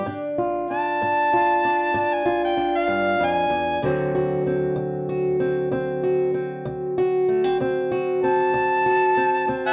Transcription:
0, 0, Header, 1, 3, 480
1, 0, Start_track
1, 0, Tempo, 628272
1, 46, Time_signature, 12, 3, 24, 8
1, 7431, End_track
2, 0, Start_track
2, 0, Title_t, "Harmonica"
2, 0, Program_c, 0, 22
2, 0, Note_on_c, 0, 67, 110
2, 269, Note_off_c, 0, 67, 0
2, 542, Note_on_c, 0, 81, 121
2, 1632, Note_on_c, 0, 80, 92
2, 1643, Note_off_c, 0, 81, 0
2, 1853, Note_off_c, 0, 80, 0
2, 1869, Note_on_c, 0, 79, 91
2, 2117, Note_on_c, 0, 77, 100
2, 2129, Note_off_c, 0, 79, 0
2, 2482, Note_on_c, 0, 80, 120
2, 2494, Note_off_c, 0, 77, 0
2, 2931, Note_off_c, 0, 80, 0
2, 6297, Note_on_c, 0, 81, 121
2, 7342, Note_off_c, 0, 81, 0
2, 7383, Note_on_c, 0, 76, 62
2, 7383, Note_on_c, 0, 78, 62
2, 7383, Note_on_c, 0, 81, 88
2, 7430, Note_off_c, 0, 76, 0
2, 7431, Note_off_c, 0, 78, 0
2, 7431, Note_off_c, 0, 81, 0
2, 7431, End_track
3, 0, Start_track
3, 0, Title_t, "Steel-string acoustic guitar"
3, 0, Program_c, 1, 25
3, 0, Note_on_c, 1, 50, 62
3, 46, Note_on_c, 1, 44, 77
3, 52, Note_on_c, 1, 62, 64
3, 292, Note_on_c, 1, 65, 59
3, 478, Note_off_c, 1, 44, 0
3, 536, Note_off_c, 1, 62, 0
3, 539, Note_on_c, 1, 62, 61
3, 778, Note_on_c, 1, 44, 79
3, 1009, Note_off_c, 1, 65, 0
3, 1019, Note_on_c, 1, 65, 77
3, 1204, Note_off_c, 1, 44, 0
3, 1255, Note_off_c, 1, 62, 0
3, 1258, Note_on_c, 1, 62, 62
3, 1480, Note_off_c, 1, 62, 0
3, 1483, Note_on_c, 1, 44, 82
3, 1483, Note_on_c, 1, 62, 69
3, 1714, Note_off_c, 1, 65, 0
3, 1723, Note_on_c, 1, 65, 73
3, 1917, Note_off_c, 1, 44, 0
3, 1960, Note_off_c, 1, 62, 0
3, 1963, Note_on_c, 1, 62, 58
3, 2198, Note_on_c, 1, 43, 60
3, 2438, Note_off_c, 1, 43, 0
3, 2441, Note_on_c, 1, 41, 75
3, 2669, Note_off_c, 1, 41, 0
3, 2673, Note_on_c, 1, 40, 65
3, 2897, Note_off_c, 1, 65, 0
3, 2916, Note_off_c, 1, 50, 0
3, 2917, Note_off_c, 1, 40, 0
3, 2920, Note_on_c, 1, 38, 79
3, 2926, Note_on_c, 1, 50, 67
3, 2936, Note_on_c, 1, 54, 65
3, 2937, Note_off_c, 1, 62, 0
3, 2940, Note_on_c, 1, 60, 68
3, 2946, Note_on_c, 1, 66, 72
3, 3166, Note_off_c, 1, 66, 0
3, 3169, Note_on_c, 1, 66, 65
3, 3356, Note_off_c, 1, 38, 0
3, 3409, Note_off_c, 1, 60, 0
3, 3412, Note_on_c, 1, 60, 64
3, 3635, Note_on_c, 1, 38, 80
3, 3885, Note_off_c, 1, 66, 0
3, 3888, Note_on_c, 1, 66, 71
3, 4073, Note_off_c, 1, 38, 0
3, 4122, Note_off_c, 1, 60, 0
3, 4125, Note_on_c, 1, 60, 62
3, 4366, Note_on_c, 1, 38, 79
3, 4368, Note_off_c, 1, 60, 0
3, 4371, Note_on_c, 1, 60, 64
3, 4600, Note_off_c, 1, 66, 0
3, 4610, Note_on_c, 1, 66, 66
3, 4799, Note_off_c, 1, 38, 0
3, 4836, Note_off_c, 1, 60, 0
3, 4845, Note_on_c, 1, 60, 57
3, 5084, Note_on_c, 1, 38, 75
3, 5323, Note_off_c, 1, 66, 0
3, 5332, Note_on_c, 1, 66, 71
3, 5518, Note_off_c, 1, 38, 0
3, 5563, Note_off_c, 1, 60, 0
3, 5566, Note_on_c, 1, 57, 63
3, 5684, Note_off_c, 1, 57, 0
3, 5684, Note_on_c, 1, 60, 51
3, 5781, Note_off_c, 1, 66, 0
3, 5806, Note_off_c, 1, 60, 0
3, 5809, Note_on_c, 1, 38, 79
3, 5814, Note_on_c, 1, 60, 62
3, 6047, Note_on_c, 1, 66, 63
3, 6240, Note_off_c, 1, 38, 0
3, 6283, Note_off_c, 1, 60, 0
3, 6293, Note_on_c, 1, 60, 63
3, 6524, Note_on_c, 1, 38, 85
3, 6759, Note_off_c, 1, 66, 0
3, 6769, Note_on_c, 1, 66, 70
3, 6958, Note_off_c, 1, 38, 0
3, 6998, Note_off_c, 1, 60, 0
3, 7007, Note_on_c, 1, 60, 62
3, 7235, Note_off_c, 1, 60, 0
3, 7242, Note_on_c, 1, 38, 75
3, 7246, Note_on_c, 1, 60, 65
3, 7431, Note_off_c, 1, 38, 0
3, 7431, Note_off_c, 1, 50, 0
3, 7431, Note_off_c, 1, 54, 0
3, 7431, Note_off_c, 1, 60, 0
3, 7431, Note_off_c, 1, 66, 0
3, 7431, End_track
0, 0, End_of_file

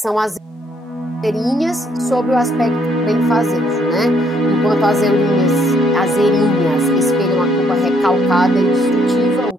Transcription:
0, 0, Header, 1, 2, 480
1, 0, Start_track
1, 0, Key_signature, 4, "major"
1, 0, Tempo, 500000
1, 9126, End_track
2, 0, Start_track
2, 0, Title_t, "Analog synth pad"
2, 0, Program_c, 0, 89
2, 107, Note_on_c, 0, 52, 71
2, 356, Note_on_c, 0, 59, 69
2, 1572, Note_on_c, 0, 63, 69
2, 1674, Note_on_c, 0, 71, 69
2, 1679, Note_on_c, 0, 68, 67
2, 3874, Note_on_c, 0, 61, 64
2, 4925, Note_off_c, 0, 63, 0
2, 6986, Note_off_c, 0, 52, 0
2, 7000, Note_on_c, 0, 54, 71
2, 7705, Note_on_c, 0, 63, 69
2, 8366, Note_off_c, 0, 61, 0
2, 9126, Note_off_c, 0, 54, 0
2, 9126, Note_off_c, 0, 59, 0
2, 9126, Note_off_c, 0, 63, 0
2, 9126, Note_off_c, 0, 68, 0
2, 9126, Note_off_c, 0, 71, 0
2, 9126, End_track
0, 0, End_of_file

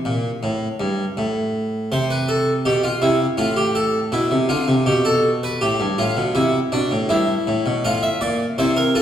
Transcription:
0, 0, Header, 1, 2, 480
1, 0, Start_track
1, 0, Key_signature, -1, "major"
1, 0, Tempo, 739827
1, 1243, Time_signature, 4, 2, 24, 8
1, 5849, End_track
2, 0, Start_track
2, 0, Title_t, "Harpsichord"
2, 0, Program_c, 0, 6
2, 35, Note_on_c, 0, 46, 71
2, 187, Note_off_c, 0, 46, 0
2, 278, Note_on_c, 0, 45, 75
2, 429, Note_off_c, 0, 45, 0
2, 517, Note_on_c, 0, 43, 60
2, 668, Note_off_c, 0, 43, 0
2, 762, Note_on_c, 0, 45, 72
2, 1228, Note_off_c, 0, 45, 0
2, 1244, Note_on_c, 0, 48, 59
2, 1245, Note_on_c, 0, 72, 66
2, 1361, Note_off_c, 0, 72, 0
2, 1365, Note_on_c, 0, 71, 72
2, 1481, Note_off_c, 0, 71, 0
2, 1483, Note_on_c, 0, 69, 69
2, 1631, Note_off_c, 0, 69, 0
2, 1708, Note_off_c, 0, 48, 0
2, 1722, Note_on_c, 0, 47, 58
2, 1723, Note_on_c, 0, 67, 76
2, 1838, Note_off_c, 0, 67, 0
2, 1839, Note_on_c, 0, 65, 73
2, 1869, Note_off_c, 0, 47, 0
2, 1955, Note_off_c, 0, 65, 0
2, 1957, Note_on_c, 0, 64, 78
2, 1959, Note_on_c, 0, 48, 70
2, 2106, Note_off_c, 0, 64, 0
2, 2107, Note_off_c, 0, 48, 0
2, 2190, Note_on_c, 0, 45, 65
2, 2192, Note_on_c, 0, 65, 88
2, 2311, Note_off_c, 0, 65, 0
2, 2313, Note_on_c, 0, 67, 72
2, 2431, Note_off_c, 0, 67, 0
2, 2435, Note_on_c, 0, 69, 71
2, 2583, Note_off_c, 0, 69, 0
2, 2657, Note_off_c, 0, 45, 0
2, 2674, Note_on_c, 0, 47, 63
2, 2676, Note_on_c, 0, 64, 75
2, 2791, Note_off_c, 0, 47, 0
2, 2797, Note_on_c, 0, 48, 61
2, 2824, Note_off_c, 0, 64, 0
2, 2912, Note_off_c, 0, 48, 0
2, 2913, Note_on_c, 0, 50, 73
2, 2914, Note_on_c, 0, 65, 86
2, 3030, Note_off_c, 0, 50, 0
2, 3036, Note_on_c, 0, 48, 61
2, 3064, Note_off_c, 0, 65, 0
2, 3152, Note_off_c, 0, 48, 0
2, 3155, Note_on_c, 0, 47, 59
2, 3156, Note_on_c, 0, 67, 69
2, 3273, Note_off_c, 0, 67, 0
2, 3277, Note_on_c, 0, 69, 86
2, 3427, Note_off_c, 0, 69, 0
2, 3525, Note_on_c, 0, 71, 80
2, 3624, Note_off_c, 0, 47, 0
2, 3639, Note_off_c, 0, 71, 0
2, 3641, Note_on_c, 0, 67, 66
2, 3644, Note_on_c, 0, 45, 59
2, 3759, Note_off_c, 0, 45, 0
2, 3762, Note_on_c, 0, 43, 55
2, 3790, Note_off_c, 0, 67, 0
2, 3877, Note_off_c, 0, 43, 0
2, 3882, Note_on_c, 0, 65, 80
2, 3885, Note_on_c, 0, 45, 61
2, 3999, Note_off_c, 0, 45, 0
2, 4002, Note_on_c, 0, 47, 56
2, 4030, Note_off_c, 0, 65, 0
2, 4118, Note_off_c, 0, 47, 0
2, 4119, Note_on_c, 0, 48, 69
2, 4119, Note_on_c, 0, 64, 89
2, 4268, Note_off_c, 0, 64, 0
2, 4269, Note_off_c, 0, 48, 0
2, 4361, Note_on_c, 0, 47, 59
2, 4363, Note_on_c, 0, 62, 74
2, 4477, Note_off_c, 0, 47, 0
2, 4485, Note_on_c, 0, 45, 57
2, 4511, Note_off_c, 0, 62, 0
2, 4600, Note_off_c, 0, 45, 0
2, 4601, Note_on_c, 0, 43, 64
2, 4602, Note_on_c, 0, 64, 82
2, 4750, Note_off_c, 0, 43, 0
2, 4849, Note_on_c, 0, 45, 70
2, 4961, Note_off_c, 0, 45, 0
2, 4969, Note_on_c, 0, 47, 60
2, 5067, Note_off_c, 0, 64, 0
2, 5081, Note_off_c, 0, 47, 0
2, 5090, Note_on_c, 0, 45, 63
2, 5090, Note_on_c, 0, 77, 79
2, 5092, Note_on_c, 0, 65, 66
2, 5201, Note_off_c, 0, 77, 0
2, 5208, Note_on_c, 0, 76, 77
2, 5235, Note_off_c, 0, 45, 0
2, 5320, Note_off_c, 0, 76, 0
2, 5326, Note_on_c, 0, 46, 58
2, 5327, Note_on_c, 0, 74, 71
2, 5474, Note_off_c, 0, 46, 0
2, 5474, Note_off_c, 0, 74, 0
2, 5552, Note_off_c, 0, 65, 0
2, 5568, Note_on_c, 0, 48, 61
2, 5570, Note_on_c, 0, 64, 68
2, 5571, Note_on_c, 0, 72, 80
2, 5683, Note_off_c, 0, 72, 0
2, 5687, Note_on_c, 0, 70, 64
2, 5717, Note_off_c, 0, 64, 0
2, 5801, Note_off_c, 0, 70, 0
2, 5808, Note_on_c, 0, 69, 78
2, 5809, Note_on_c, 0, 65, 67
2, 5849, Note_off_c, 0, 48, 0
2, 5849, Note_off_c, 0, 65, 0
2, 5849, Note_off_c, 0, 69, 0
2, 5849, End_track
0, 0, End_of_file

